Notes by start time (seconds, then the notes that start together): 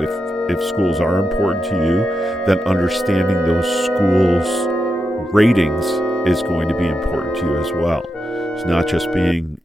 0.01 F#2 A#3 A#4 D#5
0.90 B4
1.34 C#5
1.77 C#5 D#5
2.23 F5
2.66 G#2 B3 B4 D#5
3.10 C#5
3.54 D#5
4.00 F5
4.44 F4 C#5
4.92 C5
4.99 F#4
5.09 F4
5.17 D#4
5.27 F4
5.35 A2 C4 F#4 D#5
6.27 D#5
6.72 A4 D5
7.18 F4 C5
8.14 A#2 D#4 F4 A#4 F#5
9.12 D#4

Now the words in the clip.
if, if schools are important to you, then understanding those schools' ratings is going to be important to you as well. It's not just being